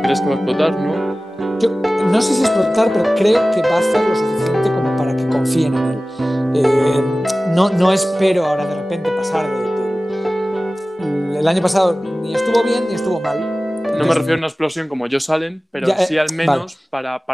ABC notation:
X:1
M:4/4
L:1/16
Q:"Swing 16ths" 1/4=100
K:G
V:1 name="Grand piano"
g6 z6 A4 | e4 d2 e2 c2 A4 G2- | G12 A4 | e4 d4 d4 B2 A2- |
A4 A8 z4 | z2 c6 e4 d4 |]
V:2 name="Tine electric piano"
[F,G,DAB]3 [F,G,DAd]3 [G,DFAB] z2 [G,DFAB]4 [G,DFAB]3 | [A,EGBc]3 [A,EGBc]3 [A,EGBc] z2 [A,EGBc]4 [C,CEBd]3 | [C,CEBd]3 [C,CEBe]3 [C,CEBd] z2 [C,CEBd]4 [C,CEBd]3 | [G,GABf]3 [G,GABg]3 [G,GABf] z2 [G,GABf]4 [G,GABf]3 |
[G,GABf]3 [G,GABg]3 [G,GABf] z2 [G,GABf]4 [G,GABf]3 | [A,EGBc]3 [A,EGAc]3 [A,EGBc] z2 [A,EGBc]4 [C,CEBd]3 |]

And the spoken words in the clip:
¿Crees que va a explotar? ¿No? Yo no sé si explotar, pero creo que va a hacer lo suficiente como para que confíen en él. Eh, no, no espero ahora de repente pasar del. el año pasado ni estuvo bien ni estuvo mal no me refiero a una explosión como yo salen, pero eh, sí al menos para,